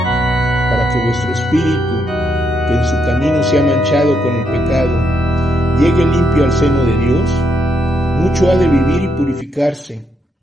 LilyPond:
<<
  \new Staff \with { instrumentName = "Pipe organ" } { \time 4/4 \key e \minor \tempo 4 = 48 <b' fis'' b''>4. <g' g''>8 <fis' dis'' fis''>4 <dis' b' dis''>4 | <e, b, g b e' g' e''>1 | }
  \new Staff \with { instrumentName = "Pipe organ" } { \clef bass \time 4/4 \key e \minor <b,, b,>4 fis,4 dis,4 g,4 | e,,1 | }
>>